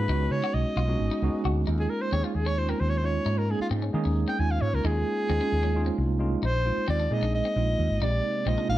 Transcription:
Already playing: soprano saxophone B4
0.08 fretless electric bass C#2, tine electric piano G#3 B3 C#4 D#4 F#4, clean electric guitar D#4
0.31 fretless electric bass C#3, soprano saxophone C#5
0.44 clean electric guitar F#4
0.54 fretless electric bass B1, soprano saxophone D#5
0.76 fretless electric bass B1, clean electric guitar F4
0.88 tine electric piano G#3 B3 C#4 D#4 F#4
0.99 fretless electric bass G#1
1.11 clean electric guitar D#4
1.22 fretless electric bass C#2, tine electric piano G#3 B3 C#4 D#4 F#4
1.45 fretless electric bass D2, clean electric guitar F#4
1.67 fretless electric bass D#2, tine electric piano G#3 A#3 C#4 D#4 F4, clean electric guitar D#4
1.79 soprano saxophone G#4
1.89 soprano saxophone A#4
2.01 soprano saxophone C5
2.12 fretless electric bass D#2, tine electric piano G#3 A#3 C#4 D#4 G#4, clean electric guitar C4, soprano saxophone C#5
2.24 clean electric guitar C#4, soprano saxophone F4
2.35 fretless electric bass D#2, soprano saxophone G#4
2.46 clean electric guitar C#4, soprano saxophone C#5
2.57 tine electric piano G#3 A#3 C#4 D#4 F4, soprano saxophone C5
2.69 clean electric guitar C4, soprano saxophone A#4
2.80 fretless electric bass D#2, soprano saxophone C5
2.89 soprano saxophone C#5
2.97 soprano saxophone C5
3.03 tine electric piano G#3 A#3 C#4 D#4 F4, soprano saxophone C#5
3.26 fretless electric bass G#2, clean electric guitar D#4
3.38 soprano saxophone A#4
3.48 tine electric piano G#3 A#3 C#4 D#4 G#4, soprano saxophone G#4
3.60 soprano saxophone F4, muted fretless electric bass stroke
3.71 fretless electric bass G#2, clean electric guitar C4
3.82 clean electric guitar C#4
3.93 fretless electric bass D#3, tine electric piano G#3 A#3 C#4 D#4 G#4
4.05 fretless electric bass D#2, clean electric guitar C#4
4.28 clean electric guitar C4, soprano saxophone G5
4.39 fretless electric bass D#2, tine electric piano G#3 A#3 C#4 D#4 F4, soprano saxophone G#5
4.51 soprano saxophone F5
4.61 fretless electric bass G#2, soprano saxophone C#5
4.73 fretless electric bass C#2, soprano saxophone A#4
4.84 fretless electric bass D#2, tine electric piano G#3 A#3 C#4 D#4 F4, clean electric guitar D#4, soprano saxophone G#4
5.29 fretless electric bass D#2, tine electric piano G#3 A#3 C#4 D#4 F4, clean electric guitar C4
5.41 clean electric guitar C#4
5.52 fretless electric bass D#2
5.63 clean electric guitar C#4
5.74 tine electric piano G#3 A#3 C#4 D#4 F4
5.86 clean electric guitar C4
5.98 fretless electric bass C2
6.19 tine electric piano G#3 A#3 C#4 D#4 F4
6.43 fretless electric bass A#1, clean electric guitar D#4, soprano saxophone C5
6.65 tine electric piano G#3 A#3 C4 D#4 F4
6.77 muted fretless electric bass stroke
6.88 fretless electric bass D#2, clean electric guitar C4, soprano saxophone D5
7.00 clean electric guitar D4
7.10 fretless electric bass A#2, tine electric piano G#3 A#3 C4 D#4 G#4, soprano saxophone D#5
7.22 fretless electric bass A#1, clean electric guitar D4
7.35 soprano saxophone D#5
7.45 clean electric guitar C4
7.56 fretless electric bass A#1, tine electric piano G#3 A#3 C4 D#4 F4
7.79 fretless electric bass D#2
7.90 fretless electric bass G#1
8.01 fretless electric bass A#1, analog synth pad C3 G#3 A#3 D#4, tine electric piano G#3 A#3 C4 D#4 G4, clean electric guitar D#4, soprano saxophone D5
8.46 fretless electric bass A#1, tine electric piano G#3 A#3 C4 D#4 F4, clean electric guitar C4, soprano saxophone D#5
8.58 clean electric guitar D4
8.69 fretless electric bass A#1, soprano saxophone F5

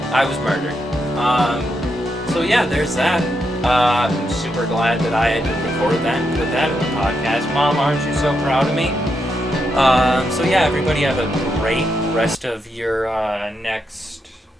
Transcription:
0.02 picked electric bass A2, distorted electric guitar D3 F#3 A3 D4, clean electric guitar D5, open hi-hat
0.24 picked electric bass D2, distorted electric guitar F#3 A3 D4, clean electric guitar F#4 B4, open hi-hat
0.47 picked electric bass D3, distorted electric guitar D3 F#3 A3 D4, clean electric guitar F#4, snare, open hi-hat
0.69 picked electric bass D2, clean electric guitar D3, distorted electric guitar F#3 A3 D4, open hi-hat
0.92 picked electric bass D2, distorted electric guitar D3 F#3 A3 D4, kick, open hi-hat
1.15 clean electric guitar D4, open hi-hat
1.37 picked electric bass D2, distorted electric guitar D3 F#3 A3 D4, snare, open hi-hat
1.60 picked electric bass C2, clean electric guitar D3, distorted electric guitar F#3 A3 D4, kick, open hi-hat
1.82 picked electric bass B1, distorted electric guitar B2 F#3 B3 D4, kick, open hi-hat
2.05 distorted electric guitar F#3 B3 D4, clean electric guitar F#4, open hi-hat
2.26 picked electric bass B1, distorted electric guitar B2 F#3 B3 D4, snare, open hi-hat
2.31 clean electric guitar E5
2.50 picked electric bass B1, distorted electric guitar F#3 B3 D4, open hi-hat
2.73 picked electric bass B1, distorted electric guitar B2 F#3 B3 D4, kick, open hi-hat
2.95 picked electric bass F#2, clean electric guitar D4 B5, open hi-hat
3.17 picked electric bass B1, distorted electric guitar B2 F#3 B3 D4, snare, open hi-hat
3.21 clean electric guitar A5
3.40 distorted electric guitar F#3 B3 D4, kick, open hi-hat
3.63 picked electric bass G1, distorted electric guitar G2 D3 G3 B3 D4, clean electric guitar G5, kick, open hi-hat
3.85 picked electric bass G1, distorted electric guitar G3 B3 D4, clean electric guitar G4, open hi-hat
4.08 picked electric bass G2, distorted electric guitar D3 G3 B3 D4, snare, open hi-hat
4.31 picked electric bass A1, distorted electric guitar A2 E3 A3 C#4 E4, clean electric guitar E5, kick, open hi-hat
4.53 picked electric bass A1, distorted electric guitar A2 E3 A3 C#4 E4, open hi-hat
4.76 clean electric guitar C#4, open hi-hat
4.98 picked electric bass A1, distorted electric guitar E3 A3 C#4 E4, clean electric guitar C#5, snare, open hi-hat
5.21 picked electric bass D2, clean electric guitar E3, distorted electric guitar A3 C#4 E4, kick, open hi-hat
5.44 picked electric bass E1, clean electric guitar E2 A5, distorted electric guitar E3 G3 B3 E4, kick, open hi-hat
5.66 distorted electric guitar G3 B3 E4, clean electric guitar F#4 G5, open hi-hat
5.89 picked electric bass E1, distorted electric guitar E3 G3 B3 E4, clean electric guitar B5, snare, open hi-hat
6.11 picked electric bass E1, clean electric guitar E3 A5, distorted electric guitar G3 B3 E4, open hi-hat
6.35 picked electric bass E1, distorted electric guitar E3 G3 B3 E4, clean electric guitar A5, kick, open hi-hat
6.55 picked electric bass B1, distorted electric guitar G3 B3 E4, clean electric guitar B3 G5, open hi-hat
6.80 picked electric bass C#2, distorted electric guitar E3 G3 B3 E4, clean electric guitar B5, snare, open hi-hat
7.03 picked electric bass D2, distorted electric guitar D3 F#3 A3 D4, clean electric guitar A5, kick, open hi-hat
7.25 picked electric bass A2, distorted electric guitar D3 F#3 A3 D4, clean electric guitar A5, open hi-hat
7.47 picked electric bass D2, distorted electric guitar F#3 A3 D4, clean electric guitar F#4 A5, open hi-hat
7.70 distorted electric guitar D3 F#3 A3 D4, picked electric bass D3, clean electric guitar B5, snare, open hi-hat
7.93 picked electric bass D2, clean electric guitar D3 A5, distorted electric guitar F#3 A3 D4, open hi-hat
8.15 picked electric bass D2, distorted electric guitar D3 F#3 A3 D4, clean electric guitar A5, kick, open hi-hat
8.38 distorted electric guitar F#3 A3 D4, clean electric guitar D4, open hi-hat
8.61 picked electric bass D2, distorted electric guitar D3 F#3 A3 D4, snare, open hi-hat
8.83 picked electric bass G2, clean electric guitar D3, distorted electric guitar F#3 A3 D4, kick, open hi-hat
9.06 picked electric bass B1, distorted electric guitar B2 F#3 B3 D4, kick, open hi-hat
9.28 distorted electric guitar F#3 B3 D4, clean electric guitar F#4, open hi-hat
9.50 picked electric bass B1, distorted electric guitar B2 F#3 B3 D4, snare, open hi-hat
9.55 clean electric guitar A5
9.71 picked electric bass B1, distorted electric guitar B3 D4, clean electric guitar E5, open hi-hat
9.76 distorted electric guitar F#3
9.84 clean electric guitar D5
9.97 picked electric bass B1, distorted electric guitar B2 F#3 B3 D4, clean electric guitar A5, kick, open hi-hat
10.14 clean electric guitar E5
10.19 picked electric bass F#2, distorted electric guitar F#3 B3 D4, clean electric guitar D4, open hi-hat
10.30 clean electric guitar D5
10.42 picked electric bass F#1, distorted electric guitar B2 F#3 B3 D4, clean electric guitar B4, snare, open hi-hat
10.65 distorted electric guitar F#3 B3 D4, kick, open hi-hat
10.87 picked electric bass G1, distorted electric guitar G2 D3 G3 B3 D4, kick, open hi-hat
11.10 picked electric bass G1, distorted electric guitar G3 B3 D4, clean electric guitar G4, open hi-hat
11.33 picked electric bass G2, distorted electric guitar G2 D3 G3 B3 D4, snare, open hi-hat
11.54 picked electric bass A1, distorted electric guitar A2 E3 A3 C#4 E4, kick, open hi-hat
11.78 picked electric bass A1, distorted electric guitar A2 E3 A3 C#4 E4, open hi-hat
12.01 clean electric guitar C#4, distorted electric guitar C#4 E4, open hi-hat
12.06 distorted electric guitar A3
12.22 picked electric bass A1, distorted electric guitar E3 A3 C#4 E4, snare

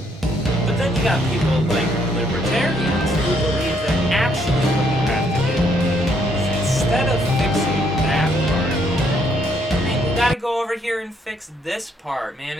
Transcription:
0.23 kick, open hi-hat
0.45 fingered electric bass A#1, distorted electric guitar A#2, kick
0.96 fingered electric bass C1, distorted electric guitar C2, kick, open hi-hat
1.41 fingered electric bass D#1, distorted electric guitar D#2, kick
1.69 fingered electric bass A#1, distorted electric guitar A#2, snare, open hi-hat
2.29 fingered electric bass F1, distorted electric guitar F2
2.43 fingered electric bass C1, distorted electric guitar C2, lead electric guitar C5, snare
2.87 fingered electric bass G1, distorted electric guitar G2, mid tom
3.01 floor tom
3.14 fingered electric bass C1, distorted electric guitar C2, kick, crash
3.19 lead electric guitar D#5
3.39 fingered electric bass C1, distorted electric guitar C2
3.61 ride
3.88 fingered electric bass F1, distorted electric guitar F2, lead electric guitar D#5, kick, ride
4.10 fingered electric bass C1, distorted electric guitar C2
4.34 lead electric guitar F5, ride
4.47 fingered electric bass C1, distorted electric guitar C2, kick
4.62 lead electric guitar G5, snare, ride
5.06 fingered electric bass A#1, distorted electric guitar A#2, kick, ride
5.21 muted fingered electric bass stroke, muted distorted electric guitar stroke
5.35 fingered electric bass C1, distorted electric guitar C2, lead electric guitar C5, ride
5.57 fingered electric bass F1, distorted electric guitar F2, kick
5.80 ride
6.07 fingered electric bass G1, distorted electric guitar G2, lead electric guitar D#5, kick, ride
6.53 ride
6.67 fingered electric bass C1, distorted electric guitar C2
6.80 fingered electric bass A#1, distorted electric guitar A#2, lead electric guitar D#5, kick, ride
7.25 fingered electric bass C1, distorted electric guitar C2, lead electric guitar G5, ride
7.39 fingered electric bass G1, distorted electric guitar G2, kick
7.54 snare, ride
7.98 fingered electric bass D#1, distorted electric guitar D#2, kick, ride
8.14 snare
8.26 lead electric guitar C5, ride
8.48 fingered electric bass F1, distorted electric guitar F2, kick
8.71 ride
8.77 lead electric guitar A#4
8.97 fingered electric bass C1, distorted electric guitar C2, lead electric guitar D#5, kick, ride
9.20 fingered electric bass C1, distorted electric guitar C2
9.43 ride
9.71 fingered electric bass F1, distorted electric guitar F2, lead electric guitar D#5, kick, ride
9.93 fingered electric bass C1, distorted electric guitar C2
10.16 lead electric guitar F5, ride
10.29 fingered electric bass C1, distorted electric guitar C2, kick

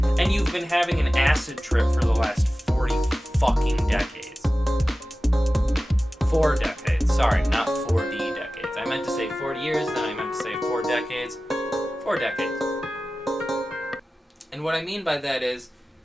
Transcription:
Already playing: fm bass A#1
0.03 fm electric piano C#4 G#4 C5
0.17 closed hi-hat
0.25 fm bass F1, fm electric piano C#4 G#4 C5, kick, cross-stick, open hi-hat
0.39 fm bass A#1, closed hi-hat
0.47 snare
0.61 closed hi-hat
0.69 open hi-hat
0.83 closed hi-hat
0.91 fm bass C#2, fm electric piano C#4 F4 C5, kick
1.13 fm electric piano C#4 F4 C5, open hi-hat
1.27 fm bass G#1, kick, closed hi-hat
1.36 snare
1.49 closed hi-hat
1.58 cross-stick, open hi-hat
1.71 fm bass C#2, closed hi-hat
1.80 fm electric piano C#4 F4 C5
1.93 closed hi-hat
2.02 fm bass G#1, fm electric piano C#4 F4 C5, kick, open hi-hat
2.15 fm bass C#2, closed hi-hat
2.24 snare
2.37 kick
2.46 open hi-hat
2.59 closed hi-hat
2.68 fm bass F#1, fm electric piano D#4 F#4 A#4, kick
2.90 fm electric piano D#4 F#4 A#4, open hi-hat
3.04 fm bass C#2, closed hi-hat
3.12 snare
3.26 closed hi-hat
3.34 kick, open hi-hat
3.48 fm bass F#1, closed hi-hat
3.56 fm electric piano D#4 F#4 A#4
3.70 closed hi-hat
3.78 fm bass C#2, fm electric piano D#4 F#4 A#4, kick, open hi-hat
3.92 fm bass F#1, closed hi-hat
4.00 snare
4.23 open hi-hat
4.36 closed hi-hat
4.44 fm bass A#1, fm electric piano C#4 G#4 C5, kick
4.66 fm electric piano C#4 G#4 C5, open hi-hat
4.80 fm bass F1, kick, closed hi-hat
4.89 snare
5.02 closed hi-hat
5.11 open hi-hat
5.24 fm bass A#1, closed hi-hat
5.33 fm electric piano C#4 G#4 C5
5.46 closed hi-hat
5.55 fm bass F1, fm electric piano C#4 G#4 C5, kick, open hi-hat
5.68 fm bass A#1, closed hi-hat
5.77 snare
5.90 kick
5.99 open hi-hat
6.12 closed hi-hat
6.21 fm bass A#1, fm electric piano C#4 G#4 C5, kick
6.34 closed hi-hat
6.43 fm electric piano C#4 G#4 C5, open hi-hat
6.56 fm bass F1, closed hi-hat
6.65 snare
6.78 closed hi-hat
6.87 kick, cross-stick, open hi-hat
7.00 fm bass A#1, closed hi-hat
7.09 fm electric piano C#4 G#4 C5
7.23 closed hi-hat
7.31 fm bass F1, fm electric piano C#4 G#4 D#5, kick, cross-stick, open hi-hat
7.45 fm bass A#1, closed hi-hat
7.53 snare
7.67 fm electric piano C#4 G#4 C#5, closed hi-hat
7.75 open hi-hat
7.89 fm bass F2, closed hi-hat
7.97 fm electric piano C#4 F4 C5, harp C5
8.19 fm electric piano C#4 F4 C5
8.64 harp A#4, cross-stick
8.86 fm electric piano C#4 F4 C5
9.08 fm electric piano C#4 F4 C5
9.30 harp F4
9.74 fm electric piano D#4 F#4 A#4
9.87 harp G#4
9.96 fm electric piano D#4 F#4 A#4
10.18 harp F#4
10.40 cross-stick
10.53 harp F#4
10.62 fm electric piano D#4 F#4 A#4
10.84 fm electric piano D#4 F#4 A#4
11.50 fm electric piano C#4 G#4 A#4 C5, harp C#5
11.72 fm electric piano C#4 G#4 A#4 C5
12.17 harp C5, cross-stick
12.38 fm electric piano C#4 G#4 A#4 C5
12.61 fm electric piano C#4 G#4 A#4 C5
12.83 harp G#4
13.27 fm electric piano C#4 G#4 A#4 C5
13.40 harp A#4
13.49 fm electric piano C#4 G#4 A#4 C5
13.71 harp C5
13.93 cross-stick

